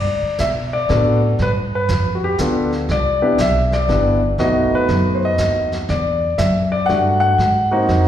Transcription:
Already playing: upright bass G2, grand piano D5
0.22 muted upright bass stroke
0.38 upright bass B2, grand piano E5, snare, hi-hat pedal
0.73 grand piano D5
0.89 upright bass A2, grand piano B3 D4 F#4 A4, snare
1.38 upright bass G2, grand piano B4, brush sweep, snare
1.75 grand piano B4
1.88 upright bass F2, snare, hi-hat pedal
2.15 grand piano F#4
2.24 grand piano G4
2.38 upright bass D2, grand piano B3 D4 F4 A4, snare, hi-hat pedal
2.72 snare
2.89 upright bass C2, grand piano D5, brush sweep, snare
3.22 grand piano B3 D4 E4 G4
3.38 upright bass B1, grand piano E5, snare, hi-hat pedal
3.72 grand piano D5, snare
3.89 upright bass G1, grand piano B3 D4 E4 G4, snare
4.38 upright bass B1, grand piano A3 B3 D#4 F#4 D#5, brush sweep, snare
4.72 grand piano B4, muted upright bass stroke
4.88 upright bass F#2, snare
5.15 grand piano C5
5.25 grand piano D#5
5.38 upright bass D#2, snare, hi-hat pedal
5.72 snare
5.88 upright bass E2, grand piano D5, brush sweep, snare
6.38 upright bass F#2, grand piano E5, snare, hi-hat pedal
6.72 grand piano D5
6.86 upright bass G2, grand piano G3 A3 D4 F#4 F#5, snare
7.20 grand piano F#5
7.38 upright bass G#2, brush sweep, snare
7.71 grand piano A#3 C4 D#4 F#4
7.89 upright bass F2, snare

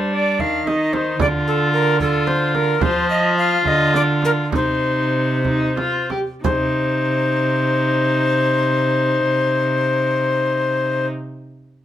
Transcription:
Already playing: cello G3, viola D4, recorder C5
0.13 recorder D5
0.39 cello D#3, recorder F5, frame drum
0.67 viola D#4, recorder D#5, frame drum
0.93 recorder C5, frame drum
1.20 cello D3, viola F4, recorder D5, frame drum
1.47 recorder A4
1.73 recorder A#4
2.00 viola F4, recorder A4, frame drum
2.27 recorder C5, frame drum
2.55 recorder A#4, frame drum
2.81 cello F3, viola F4, recorder C5, frame drum
3.10 recorder D#5
3.38 recorder F5
3.65 cello D3, recorder D#5, frame drum
3.94 recorder D5, frame drum
4.22 recorder A#4, frame drum
4.52 cello C3, viola D#4, recorder C5, frame drum
5.45 viola D#4, frame drum
5.77 viola F4, frame drum
6.10 viola G4, frame drum
6.44 cello C3, viola D#4, recorder C5, frame drum

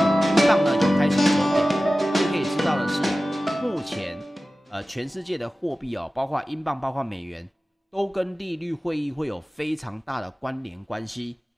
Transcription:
Already playing: upright bass G1, steel-string acoustic guitar G2 E3 G3 C4 E4, resonator guitar played with a steel bar E5
0.21 steel-string acoustic guitar E4, snare
0.37 steel-string acoustic guitar B2, resonator guitar played with a steel bar D5, snare, hi-hat pedal
0.66 steel-string acoustic guitar A2, snare
0.81 upright bass G1, steel-string acoustic guitar G2, resonator guitar played with a steel bar B4, kick, snare
1.10 steel-string acoustic guitar B3, snare
1.18 steel-string acoustic guitar D4, snare
1.26 steel-string acoustic guitar D3 E4, snare, hi-hat pedal
1.40 steel-string acoustic guitar G4
1.51 upright piano D5, snare
1.55 steel-string acoustic guitar D4, upright piano D#5
1.70 upright bass D2, steel-string acoustic guitar G2, upright piano G4, kick, snare
1.81 upright piano D5
1.86 upright piano D#5
1.98 steel-string acoustic guitar G4, upright piano G4, snare
2.15 steel-string acoustic guitar D3, upright piano G4, snare, hi-hat pedal
2.43 steel-string acoustic guitar D4, snare
2.59 upright bass G1, steel-string acoustic guitar G2, resonator guitar played with a steel bar B4, kick, snare
2.87 steel-string acoustic guitar D4, snare
3.03 steel-string acoustic guitar D3 G4, snare, hi-hat pedal
3.32 steel-string acoustic guitar D4, snare
3.47 upright bass A1, steel-string acoustic guitar G2, resonator guitar played with a steel bar E5, kick, snare
3.76 steel-string acoustic guitar G4, snare
3.92 upright bass B1, steel-string acoustic guitar D3, resonator guitar played with a steel bar D5, snare, hi-hat pedal
4.20 steel-string acoustic guitar D4, snare
4.36 upright bass C2, steel-string acoustic guitar C3, resonator guitar played with a steel bar C5, kick, snare
4.65 steel-string acoustic guitar C4, snare
4.81 steel-string acoustic guitar E3 E4, snare, hi-hat pedal
5.07 steel-string acoustic guitar C4, upright piano F#5, snare
5.12 upright piano G5
5.26 upright bass G1, steel-string acoustic guitar G2, upright piano A#5, kick, snare
5.40 upright piano G5
5.54 steel-string acoustic guitar E4, upright piano C5, snare
5.69 steel-string acoustic guitar E3, upright piano E5, snare, hi-hat pedal
5.98 steel-string acoustic guitar C4, snare

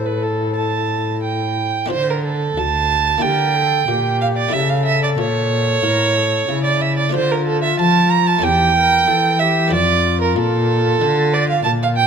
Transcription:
Already playing: cello A2, harpsichord C4 E4, flute A4
0.05 violin B4
0.23 violin A4
0.55 violin A5
1.24 violin G5
1.86 harpsichord A3 D4 F4
1.90 harpsichord D3, cello D3, violin C5
2.10 violin A#4
2.24 violin A4
2.57 harpsichord D2, cello D2, violin A5
3.18 harpsichord A#3 E4 G4, violin G5
3.22 harpsichord D3, cello D3, flute A#4
3.56 flute A4
3.88 harpsichord A#2, cello A#2, flute G4
4.21 violin F5
4.37 violin D5
4.49 harpsichord A3 E4 G4, violin E5
4.53 harpsichord C#3, cello C#3, flute A4
4.69 violin F5
4.85 violin E5
5.03 violin D5
5.18 harpsichord A#2, cello A#2, violin C#5
5.83 harpsichord A2, cello A2, flute A#4
6.16 flute A4
6.48 harpsichord C#3, cello C#3, flute E4
6.64 violin D5
6.81 violin E5
6.97 violin D5
7.09 harpsichord A3 D4 F4
7.14 cello D3, harpsichord D3, flute F4, violin C5
7.31 violin A#4
7.46 violin A4
7.63 violin E5
7.78 cello F3, harpsichord F3, violin A5
8.11 violin A#5
8.27 violin A5
8.39 harpsichord A3 C#4 A4
8.43 cello E2, harpsichord E2, flute G4, violin G5
8.75 flute A#4
9.07 cello E3, harpsichord E3, flute A4
9.39 flute G4, violin E5
9.68 cello F2, harpsichord A3 D4 A4
9.72 harpsichord F2, flute F4, violin D5
10.21 violin A#4
10.36 harpsichord A#2, cello A#2, violin A4
11.01 cello D3, harpsichord D3
11.34 violin D5
11.49 violin F5
11.63 harpsichord A#2, cello A#2, violin A5
11.83 violin F5
11.96 violin G5

